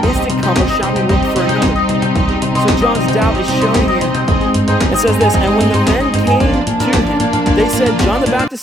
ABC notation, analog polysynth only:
X:1
M:4/4
L:1/16
Q:1/4=113
K:Cm
V:1 name="Analog polysynth"
[CEGe]2 z [CEGe]3 [CEGe]2 [CEGe]2 [CEGe]3 [CEGe]3 | [CEGe]2 z [CEGe]3 [CEGe]2 [CEGe]2 [CEGe]3 [CEGe]3 | [CEAe]2 z [CEAe]3 [CEAe]2 [CEAe]2 [CEAe]3 [CEAe]3 | [B,DFd]2 z [B,DFd]3 [B,DFd]2 [B,DFd]2 [B,DFd]3 [B,DFd]3 |]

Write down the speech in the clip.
is to come, or shall we look for another? So John's doubt is shown here. It says this And when the men came to him, they said, John the Baptist